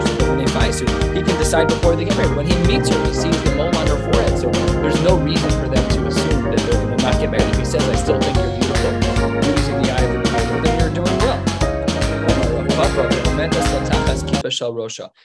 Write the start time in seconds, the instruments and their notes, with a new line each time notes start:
Already playing: fingered electric bass D2, upright piano G#3 D4 F4 A#4, tonewheel organ D4
0.03 tonewheel organ F4, snare, closed hi-hat
0.17 fingered electric bass D#2, upright piano D#3 G3 A#3 D#4, tonewheel organ D#4 G4 A#4, kick, closed hi-hat
0.22 upright piano A#4
0.45 fingered electric bass C#2, tonewheel organ D#3 G3 A#3, snare, closed hi-hat
0.54 upright piano G3 A#3 D#4 A#4
0.60 fingered electric bass D#2, kick, closed hi-hat
0.86 fingered electric bass F2, upright piano G3 A#3 D#4 A#4, tonewheel organ A#3 D#4 G4, kick, snare, closed hi-hat
1.01 fingered electric bass D#2, kick, closed hi-hat
1.27 upright piano G3 A#3 D#4 A#4, snare, closed hi-hat
1.42 fingered electric bass G1, kick, closed hi-hat
1.55 upright piano G3 A#3 D#4 A#4
1.69 snare, closed hi-hat
1.82 fingered electric bass G#1, upright piano G#2 G#3 D#4 G4 C5, kick, closed hi-hat
2.09 fingered electric bass A#1, tonewheel organ C3 G3 A#3, snare, closed hi-hat
2.15 upright piano G#3 D#4 G4 A#4
2.23 fingered electric bass C2, tonewheel organ G#4, kick, closed hi-hat
2.49 upright piano G#3 D#4 G4 C5, tonewheel organ G4, kick, snare, closed hi-hat
2.63 fingered electric bass A#1, tonewheel organ C3 G3 A#3 C4 D#4 G4, kick, closed hi-hat
2.90 upright piano G#3 D#4 G4 A#4, snare, closed hi-hat
3.05 fingered electric bass C2, kick, closed hi-hat
3.18 upright piano G#3 D#4 G4 D#5
3.32 tonewheel organ A#4, snare, closed hi-hat
3.41 upright piano G#3 C#4, tonewheel organ C4 F4 G4 G#4
3.46 fingered electric bass C#2, upright piano C#3 F4 C5, kick, closed hi-hat
3.72 fingered electric bass C2, tonewheel organ D#3 F3 C4, snare, closed hi-hat
3.79 upright piano G#3 C#4 F4 C5
3.86 fingered electric bass G#1, kick, closed hi-hat
4.12 upright piano G#3 C#4 F4 C#5, tonewheel organ G#3 C4 F4, kick, snare, closed hi-hat
4.27 fingered electric bass F1, kick, closed hi-hat
4.53 upright piano G#3 C#4 F4 C5, snare, closed hi-hat
4.68 fingered electric bass C#2, kick, closed hi-hat
4.81 upright piano G#3 C#4 F4 A#4
4.95 tonewheel organ G#3 C4 D#4, snare, closed hi-hat
5.08 fingered electric bass D#2, tonewheel organ D#3 G#3 C4, upright piano D#3 G#3 C4 D#4 C5, kick, closed hi-hat
5.35 fingered electric bass C#2, snare, closed hi-hat
5.41 upright piano G#3 C4 D#4 D#5
5.49 fingered electric bass C2, kick, closed hi-hat
5.75 upright piano G#3 C4 D#4 D#5, tonewheel organ A#3 C#4 G4, kick, snare, closed hi-hat
5.90 fingered electric bass D#2, upright piano D#3, tonewheel organ F3 G3 C#4, kick, closed hi-hat
6.16 upright piano G3 C#4 D#4 A#4, tonewheel organ G4, snare, closed hi-hat
6.31 fingered electric bass G1, tonewheel organ F4, kick, closed hi-hat
6.43 upright piano G3 C#4 D#4 C#5
6.57 tonewheel organ G3 C4 D#4, snare, closed hi-hat
6.71 fingered electric bass G#1, upright piano G#2 G#3 D#4 G4 C5, kick, closed hi-hat
6.98 fingered electric bass F1, tonewheel organ G3 A#3 C4, snare, closed hi-hat
7.05 upright piano G#3 D#4 G4 D#5
7.12 fingered electric bass G1, kick, closed hi-hat
7.38 upright piano G#3 D#4 G4 D#5, kick, snare, closed hi-hat
7.53 fingered electric bass C2, kick, closed hi-hat
7.79 upright piano G#3 D#4 G4 C5, snare, closed hi-hat
7.94 fingered electric bass D#1, upright piano F5, kick, snare
8.07 upright piano G#3 D#4 G4 C5, mid tom
8.21 upright piano G5, snare
8.34 fingered electric bass F#1, upright piano A#3 F4 F#4 C#5, kick, tambourine, crash
8.60 fingered electric bass F1, tonewheel organ G#3 A#3 F4, snare, closed hi-hat, tambourine
8.69 upright piano A#3 F4 F#4 C#5
8.75 fingered electric bass F#1, tonewheel organ A#4, kick, clap, closed hi-hat, tambourine
9.02 upright piano A#3 F4 F#4 C#5, tonewheel organ C5, kick, snare, closed hi-hat, tambourine
9.16 fingered electric bass G#1, tonewheel organ G#3 A#3 C#4 F4 A#4, kick, closed hi-hat, tambourine
9.42 upright piano A#3 F4 F#4 C#5, snare, closed hi-hat, tambourine
9.57 fingered electric bass G#1, tonewheel organ G#4, kick, clap, closed hi-hat, tambourine
9.70 upright piano A#3 F4 F#4 C#5
9.84 tonewheel organ F#4, snare, closed hi-hat, tambourine
9.97 fingered electric bass B1, upright piano B2 B3 F#4 A#4 D#5, tonewheel organ A#3 C#4 D#4 F#4 A#4, kick, closed hi-hat, tambourine
10.25 fingered electric bass C#2, snare, closed hi-hat, tambourine
10.31 upright piano B3 F#4 A#4 F5
10.39 fingered electric bass A#1, kick, clap, closed hi-hat, tambourine
10.65 upright piano B3 F#4 A#4 F5, kick, snare, closed hi-hat, tambourine
10.79 fingered electric bass G#1, upright piano G#2, tonewheel organ F#3 C4 E4, kick, closed hi-hat, tambourine
11.05 upright piano C4 F#4 G#4 E5, snare, closed hi-hat, tambourine
11.20 fingered electric bass F#1, upright piano C6, kick, clap, closed hi-hat, tambourine
11.47 upright piano G#5, snare, closed hi-hat, tambourine
11.60 fingered electric bass C#2, upright piano C#3 C#4 E4 G#4 D#5, tonewheel organ E3 C#4 D#4, kick, closed hi-hat, tambourine
11.88 fingered electric bass E2, snare, closed hi-hat, tambourine
11.94 upright piano C#4 E4 G#4 D#5
12.02 fingered electric bass G#2, tonewheel organ A#4, kick, clap, closed hi-hat, tambourine
12.27 upright piano C#4 E4 G#4 D#5, tonewheel organ F4 G#4 C5, kick, snare, closed hi-hat, tambourine
12.42 fingered electric bass D#2, upright piano D#3, tonewheel organ F3 G#3 C#4, kick, closed hi-hat, tambourine
12.69 upright piano C#4 F4 G#4 D#5, tonewheel organ C#4 F4 A#4, snare, closed hi-hat, tambourine
12.84 fingered electric bass C#2, kick, clap, closed hi-hat, tambourine
12.96 upright piano C#4 F4 G#4 D#5
13.10 tonewheel organ D#4 G#4 C5, snare, closed hi-hat, tambourine
13.24 fingered electric bass D#2, tonewheel organ D#3 G#3 C4, upright piano D#3 C4 D#4 G#4 D#5, kick, closed hi-hat, tambourine
13.51 fingered electric bass C#2, snare, closed hi-hat, tambourine
13.58 upright piano C4 D#4 G#4 F5
13.66 fingered electric bass C2, kick, clap, closed hi-hat, tambourine
13.92 upright piano C4 D#4 G#4 A#4, kick, snare, closed hi-hat, tambourine
14.06 fingered electric bass D#2, upright piano D#3, tonewheel organ F3 G3 C#4, kick, closed hi-hat, tambourine
14.33 upright piano C#5 F5, snare, closed hi-hat, tambourine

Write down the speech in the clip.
So then Minifai, so he can decide before they get married. When he meets her, he sees the mole on her forehead. So there's no reason for them to assume that they're going to not get married. If he says, I still think you're beautiful, beauty's in the eye of the beholder, then you're doing well. Omar Rav Papa, latachas kipa shel rosha.